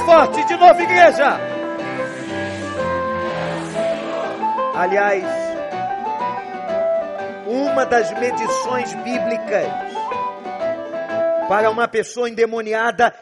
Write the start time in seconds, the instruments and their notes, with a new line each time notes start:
Already playing: cello F2
0.00 steel-string acoustic guitar A3 C4 F4, five-string banjo B4, flute B5
0.08 steel-string acoustic guitar F3 A3 C4 F4
0.15 cello F2, five-string banjo C5, flute C6
0.23 steel-string acoustic guitar F3 A3 C4 F4
0.31 steel-string acoustic guitar F2 C3 F3 A3 C4 F4, cello C3, five-string banjo A4, flute A5
0.49 steel-string acoustic guitar F3 A3 C4 F4, five-string banjo G4, flute G5
0.58 steel-string acoustic guitar F3 A3 C4 F4
0.64 five-string banjo F4, flute F5
0.72 steel-string acoustic guitar F3 A3 C4 F4
0.80 steel-string acoustic guitar B2 E3 G3 D4 E4, cello B2, five-string banjo A4, flute A5
0.97 steel-string acoustic guitar E3 G3 D4 E4, five-string banjo G4, flute G5
1.06 steel-string acoustic guitar G3 D4 E4
1.13 cello B2, five-string banjo E4, flute E5
1.22 steel-string acoustic guitar G3 D4 E4
1.29 cello B2, steel-string acoustic guitar B2 E3 G3 D4 E4, five-string banjo D4, flute D5
1.41 five-string banjo D4
1.48 steel-string acoustic guitar E3 G3 D4 E4
1.52 five-string banjo D4, steel-string acoustic guitar E4
1.56 steel-string acoustic guitar G3 D4
1.63 five-string banjo E4
1.71 steel-string acoustic guitar G3 D4 E4
1.78 steel-string acoustic guitar C3 E3 G3 D4 E4, cello C3, five-string banjo D4, flute D5
1.95 steel-string acoustic guitar E3 G3 D4 E4, five-string banjo C4, flute C5
2.03 steel-string acoustic guitar G3 D4 E4
2.12 cello C3
2.19 steel-string acoustic guitar G3 D4 E4
2.28 cello G2, steel-string acoustic guitar C3 E3 G3 D4 E4
2.45 steel-string acoustic guitar E3 G3 D4 E4
2.53 steel-string acoustic guitar G3 D4 E4
2.61 five-string banjo D4, flute D5
2.69 steel-string acoustic guitar G3 D4 E4
2.77 cello F2, steel-string acoustic guitar F2 C3 F3 A3 C4 F4, five-string banjo C4, flute C5
2.94 steel-string acoustic guitar F3 A3 C4 F4
3.02 steel-string acoustic guitar F3 A3 C4 F4
3.10 cello F2
3.19 steel-string acoustic guitar F3 A3 C4 F4
3.26 cello E2, steel-string acoustic guitar E2 B2 E3 G#3 D4 E4
3.44 steel-string acoustic guitar E3 G#3 D4 E4
3.52 steel-string acoustic guitar E3 G#3 D4 E4
3.68 steel-string acoustic guitar E3 G#3 D4 E4
3.75 steel-string acoustic guitar A2 E3 A3 C4 E4, five-string banjo E4, flute E5
3.83 steel-string acoustic guitar A3 C4 E4
3.92 five-string banjo D4, flute D5
4.00 steel-string acoustic guitar A3 C4 E4
4.07 steel-string acoustic guitar E3 A3 C4 E4, five-string banjo E4, flute E5
4.23 steel-string acoustic guitar A2 E3 A3 C4 E4, five-string banjo G4, flute G5
4.33 steel-string acoustic guitar A3 C4 E4
4.41 five-string banjo A4, flute A5
4.48 steel-string acoustic guitar A3 C4 E4
4.57 steel-string acoustic guitar E3 A3 C4 E4, five-string banjo C5, flute C6
4.72 steel-string acoustic guitar C3 E3 G3 C4 E4, five-string banjo A4, flute A5
4.81 steel-string acoustic guitar G3 C4 E4
4.90 five-string banjo G4, flute G5
4.99 steel-string acoustic guitar G3 C4 E4
5.06 steel-string acoustic guitar E3 G3 C4 E4, five-string banjo F#4, flute F#5
5.22 steel-string acoustic guitar C3 E3 G3 C4 E4, five-string banjo E4, flute E5
5.31 steel-string acoustic guitar G3 C4 E4
5.46 steel-string acoustic guitar G3 C4 E4
5.55 steel-string acoustic guitar E3 G3 C4 E4, five-string banjo D4, flute D5
5.70 steel-string acoustic guitar B2 F#3 B3 D4 F#4, five-string banjo F#4, flute F#5
5.80 steel-string acoustic guitar B3 D4 F#4
5.88 five-string banjo G4, flute G5
5.97 steel-string acoustic guitar B3 D4 F#4
6.04 steel-string acoustic guitar F#3 B3 D4 F#4, five-string banjo A4, flute A5
6.19 steel-string acoustic guitar B2 F#3 B3 D4 F#4, five-string banjo B4, flute B5
6.28 steel-string acoustic guitar B3 D4 F#4
6.36 five-string banjo G4, flute G5
6.44 steel-string acoustic guitar B3 D4 F#4
6.52 steel-string acoustic guitar F#3 B3 D4 F#4, five-string banjo F#4, flute F#5
6.67 steel-string acoustic guitar G2 D3 G3 B3 D4 G4, five-string banjo E4, flute E5
6.77 steel-string acoustic guitar G3 B3 D4 G4
6.94 steel-string acoustic guitar G3 B3 D4 G4
7.01 steel-string acoustic guitar G3 B3 D4, five-string banjo D4, flute D5
7.05 steel-string acoustic guitar G4
7.16 steel-string acoustic guitar G2 D3 G3 B3 D4 G4, five-string banjo G4, flute G5
7.27 steel-string acoustic guitar G3 B3 D4 G4
7.43 steel-string acoustic guitar G3 B3 D4 G4
7.50 steel-string acoustic guitar G3 B3 D4 G4
7.64 steel-string acoustic guitar A2 E3 C4, five-string banjo E4, flute E5
7.68 steel-string acoustic guitar B3 E4
7.74 steel-string acoustic guitar B3 C4 E4
7.82 five-string banjo D4, flute D5
7.91 steel-string acoustic guitar B3 C4 E4
7.98 steel-string acoustic guitar E3 B3 C4, five-string banjo E4, flute E5
8.02 steel-string acoustic guitar E4
8.13 steel-string acoustic guitar A2 E3, five-string banjo G4, flute G5
8.17 steel-string acoustic guitar B3 C4 E4
8.25 steel-string acoustic guitar B3 C4 E4
8.29 five-string banjo B4, flute A5
8.33 five-string banjo A4
8.41 steel-string acoustic guitar B3 C4 E4
8.46 steel-string acoustic guitar E3 B3 C4, five-string banjo C5, flute C6
8.50 steel-string acoustic guitar E4
8.62 steel-string acoustic guitar B2 F#3 A3 D4, five-string banjo A4, flute A5
8.66 steel-string acoustic guitar F#4
8.72 steel-string acoustic guitar A3 D4 F#4
8.80 five-string banjo G4, flute G5
8.90 steel-string acoustic guitar A3 D4 F#4
8.97 steel-string acoustic guitar F#3 A3 D4, five-string banjo F#4, flute F#5
9.01 steel-string acoustic guitar F#4
9.11 steel-string acoustic guitar B2 F#3 A3 D4 F#4, five-string banjo E4, flute E5
9.22 steel-string acoustic guitar A3 D4 F#4
9.39 steel-string acoustic guitar A3 D4 F#4
9.46 steel-string acoustic guitar F#3 A3 D4 F#4, five-string banjo D4, flute D5
9.62 steel-string acoustic guitar G2 D3 G3 B3 D4 G4, five-string banjo F#4, flute F#5
9.71 steel-string acoustic guitar G3 B3 D4 G4
9.80 five-string banjo G4, flute G5
9.88 steel-string acoustic guitar G3 B3 D4 G4
9.95 steel-string acoustic guitar G3 B3 D4, five-string banjo A4, flute A5
9.99 steel-string acoustic guitar G4
10.08 steel-string acoustic guitar G2, five-string banjo B4, flute B5 C6
10.12 steel-string acoustic guitar D3 G3 B3 D4 G4
10.20 steel-string acoustic guitar G3 B3 D4 G4
10.37 steel-string acoustic guitar G3 B3 D4 G4
10.44 steel-string acoustic guitar G3 B3 D4 G4, five-string banjo F#4, flute F#5
10.60 steel-string acoustic guitar A2 E3 C4 E4 A4, five-string banjo E4, flute E5
10.69 steel-string acoustic guitar C4 E4 A4
10.77 flute D5
10.85 steel-string acoustic guitar C4 E4 A4
10.93 steel-string acoustic guitar E3 C4 E4 A4, five-string banjo E4, flute E5
11.08 steel-string acoustic guitar A2 E3 C4 E4 A4, five-string banjo E4, flute E5
11.17 steel-string acoustic guitar C4 E4 A4
11.34 steel-string acoustic guitar C4 E4 A4
11.42 steel-string acoustic guitar E3 C4 E4 A4, five-string banjo A4, flute A5
11.58 steel-string acoustic guitar A2 E3 C4 E4 A4, five-string banjo A4, flute A5